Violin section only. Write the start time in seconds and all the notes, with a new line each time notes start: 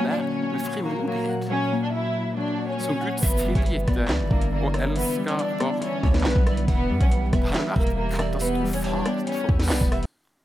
0.10 D4 D5
0.21 C#4 C#5
0.85 A#3 A#4
1.07 A#3 A#4
1.51 C#4 C#5
1.83 D4 D5
1.92 E4 E5
2.36 D4 D5
2.69 C#4 C#5
3.22 B3 B4
3.55 C#4 C#5
3.66 B3 B4
4.31 A#3 A#4
4.52 A#3 A#4
4.96 B3 B4
5.28 C#4 C#5
5.39 D4 D5
5.82 C#4 C#5
6.14 B3 B4
6.68 B3 B4
7.00 C#4 C#5
7.11 B3 B4
7.76 A#3 A#4
7.98 A#3 A#4
8.41 B3 B4
8.73 C#4 C#5
8.84 D4 D5
9.27 C#4 C#5
9.60 B3 B4